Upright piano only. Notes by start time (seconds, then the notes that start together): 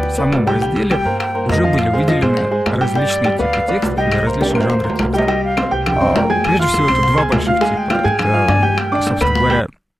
Already playing: B3 B4 D5
0.18 B3 B4 D5
0.47 G3 G4 G5
0.61 G3 G4 G5
0.91 G3 G4 G5
1.05 A#3 A#4 C5
1.34 A#3 A#4 C5
1.63 F3 F4 F5
1.93 G#3 G#4 C5
2.08 F3 F4 F5
2.23 G#3 G#4 C5
2.51 G#3 G#4 C5
2.81 G3 G4 G5
2.95 G3 G4 G5
3.25 G3 G4 G5
3.39 B3 B4 D5
3.68 B3 B4 D5
3.97 G3 G4 G5
4.26 A#3 A#4 C5
4.41 G3 G4 G5
4.55 A#3 A#4 C5
4.84 A#3 A#4 C5
5.13 G3 G4 G5
5.28 G3 G4 G5
5.57 C4 C5 C6
5.71 G4 G5 G6
6.00 C4 C5 C6
6.15 A#3 A#4 A#5
6.30 G#4 G#5 G#6
6.59 F4 F5 F6
6.88 C4 C5 C6
7.17 G#4 G#5 G#6
7.47 F4 F5 F6
7.61 G#3 G#4 G#5
7.90 F4 F5 F6
8.04 G#4 G#5 G#6
8.33 F4 F5 F6
8.48 D4 D5 D6
8.62 G4 G5 G6
8.92 D4 D5 D6
9.21 B3 B4 B5
9.50 G4 G5 G6